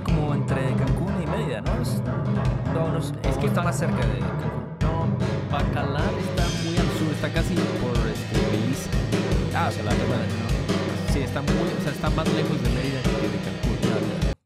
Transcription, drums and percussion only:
0.08 kick, floor tom
0.28 mid tom
0.49 floor tom
0.68 mid tom
0.78 floor tom
0.87 kick
1.07 floor tom
1.26 floor tom
1.66 kick, floor tom
1.86 mid tom
2.06 floor tom
2.25 mid tom
2.35 floor tom
2.45 kick
2.65 floor tom
2.85 floor tom
3.24 kick, floor tom
3.44 mid tom
3.63 floor tom
3.82 mid tom
3.92 floor tom
4.02 kick
4.21 floor tom
4.41 floor tom
4.81 kick, floor tom
5.01 mid tom
5.20 snare, floor tom
5.50 floor tom
5.59 kick, mid tom
5.79 floor tom
5.98 kick, snare, floor tom
6.18 snare
6.37 kick, crash
6.57 ride
6.77 kick, snare, ride
6.97 ride
7.08 snare
7.17 ride
7.36 kick, ride
7.56 snare, ride
7.76 ride
7.95 kick, ride
8.15 ride
8.34 kick, snare, ride
8.53 ride
8.64 snare
8.73 ride
8.92 kick, ride
9.12 snare, ride
9.31 kick, ride
9.51 ride
9.71 ride
9.90 kick, snare, ride
10.10 ride
10.21 snare
10.29 ride
10.49 kick, snare, ride
10.68 snare, ride
10.89 ride
11.07 kick, ride
11.28 ride
11.47 kick, snare, ride
11.67 ride
11.78 snare
11.86 ride
12.06 kick, snare, ride
12.25 snare, ride
12.45 ride
12.65 kick, crash
12.84 ride
13.04 kick, snare, ride
13.24 ride
13.43 ride
13.63 kick, snare, ride
13.83 snare, ride
13.93 snare
14.03 ride
14.21 kick, ride

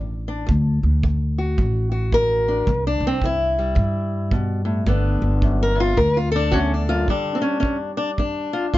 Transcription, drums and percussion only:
0.49 kick
1.03 kick
1.58 kick
2.12 kick
2.67 kick
3.22 kick
3.76 kick
4.31 kick
4.87 kick
5.42 kick
5.97 kick
6.52 kick
7.08 kick
7.63 kick
8.18 kick
8.74 kick

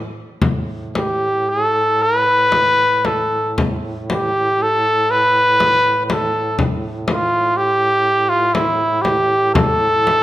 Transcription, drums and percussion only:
0.42 frame drum
0.95 frame drum
2.52 frame drum
3.05 frame drum
3.58 frame drum
4.10 frame drum
5.60 frame drum
6.10 frame drum
6.59 frame drum
7.08 frame drum
8.55 frame drum
9.05 frame drum
9.55 frame drum
10.07 frame drum

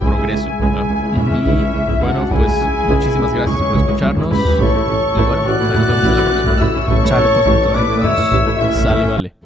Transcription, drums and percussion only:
0.02 taiko
0.59 taiko
1.17 taiko low-mid
1.31 taiko low-mid
1.46 taiko
1.88 taiko
2.03 taiko low-mid
2.31 taiko
2.88 taiko
3.46 taiko low-mid
3.59 taiko low-mid
3.74 taiko
4.02 taiko high
4.17 taiko low-mid
4.31 taiko low-mid
4.45 taiko low
4.59 taiko
5.17 taiko
5.74 taiko low-mid
5.88 taiko low-mid
6.03 taiko
6.47 taiko
6.61 taiko low-mid
6.88 taiko
7.46 taiko
8.03 taiko low-mid
8.17 taiko low-mid
8.31 taiko
8.75 taiko
8.90 taiko low-mid

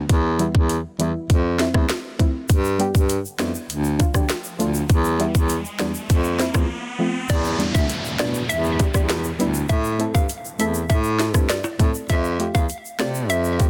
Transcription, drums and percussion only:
0.09 kick, closed hi-hat
0.39 closed hi-hat
0.55 kick
0.69 closed hi-hat
1.00 closed hi-hat
1.30 kick, closed hi-hat
1.59 snare, closed hi-hat
1.74 kick, cross-stick
1.89 cross-stick, snare, closed hi-hat
2.19 kick, closed hi-hat
2.49 kick, closed hi-hat, shaker
2.64 shaker
2.80 closed hi-hat
2.95 kick, shaker
3.09 closed hi-hat, shaker
3.25 shaker
3.39 cross-stick, snare, closed hi-hat, shaker
3.55 shaker
3.70 closed hi-hat, shaker
3.84 shaker
4.00 kick, closed hi-hat, shaker
4.14 kick, cross-stick, shaker
4.29 cross-stick, snare, closed hi-hat, shaker
4.44 shaker
4.60 closed hi-hat, shaker
4.74 shaker
4.89 kick, closed hi-hat, shaker
5.04 shaker
5.20 closed hi-hat
5.35 kick, shaker
5.49 closed hi-hat, shaker
5.65 shaker
5.79 cross-stick, snare, closed hi-hat, shaker
5.95 shaker
6.10 kick, closed hi-hat, shaker
6.24 shaker
6.39 snare, closed hi-hat, shaker
6.54 kick, cross-stick, high timbale, shaker
7.29 kick, closed hi-hat, shaker
7.44 shaker
7.60 closed hi-hat
7.75 kick, shaker
7.89 closed hi-hat, shaker
8.05 shaker
8.19 cross-stick, snare, closed hi-hat, shaker
8.34 shaker
8.50 closed hi-hat, shaker
8.64 shaker
8.79 kick, closed hi-hat, shaker
8.94 kick, cross-stick, shaker
9.09 cross-stick, snare, closed hi-hat, shaker
9.24 shaker
9.40 closed hi-hat, shaker
9.54 shaker
9.69 kick, closed hi-hat, shaker
9.84 shaker
10.00 closed hi-hat
10.15 kick, shaker
10.29 closed hi-hat, shaker
10.45 shaker
10.59 closed hi-hat, shaker
10.74 shaker
10.90 kick, closed hi-hat, shaker
11.04 shaker
11.19 snare, closed hi-hat, shaker
11.34 kick, cross-stick, shaker
11.49 cross-stick, snare, closed hi-hat, shaker
11.64 high timbale, shaker
11.79 kick, closed hi-hat, shaker
11.94 shaker
12.09 kick, closed hi-hat, shaker
12.24 shaker
12.40 closed hi-hat
12.55 kick, shaker
12.69 closed hi-hat, shaker
12.85 shaker
13.00 cross-stick, snare, closed hi-hat, shaker
13.15 shaker
13.30 closed hi-hat, shaker
13.44 shaker
13.60 kick, closed hi-hat, shaker

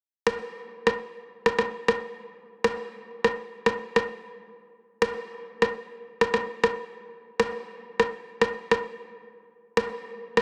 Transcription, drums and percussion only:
0.27 cross-stick
0.87 cross-stick
1.46 cross-stick
1.59 cross-stick
1.88 cross-stick
2.64 cross-stick
3.24 cross-stick
3.66 cross-stick
3.96 cross-stick
5.02 cross-stick
5.62 cross-stick
6.21 cross-stick
6.34 cross-stick
6.64 cross-stick
7.40 cross-stick
8.00 cross-stick
8.41 cross-stick
8.71 cross-stick
9.77 cross-stick
10.37 cross-stick

